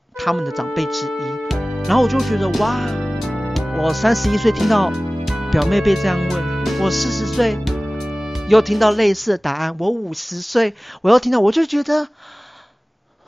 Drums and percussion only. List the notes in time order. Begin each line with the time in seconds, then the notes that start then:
1.51 kick, closed hi-hat
1.85 closed hi-hat
2.19 snare, closed hi-hat
2.54 snare, closed hi-hat
2.88 closed hi-hat
3.22 closed hi-hat
3.56 kick, closed hi-hat
3.90 closed hi-hat
4.24 kick, closed hi-hat
4.60 snare, closed hi-hat
4.94 closed hi-hat
5.27 kick, closed hi-hat
5.62 kick, closed hi-hat
5.96 closed hi-hat
6.30 closed hi-hat
6.66 snare, closed hi-hat
7.00 closed hi-hat
7.33 closed hi-hat
7.67 kick, closed hi-hat
8.00 closed hi-hat
8.35 kick, closed hi-hat
8.73 snare
8.90 snare
9.21 mid tom
9.38 mid tom
9.55 floor tom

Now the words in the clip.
他们的长辈之一，然后我就觉得哇，我三十一岁听到表妹被这样问，我四十岁又听到类似的答案，我五十岁我又听到，我就觉得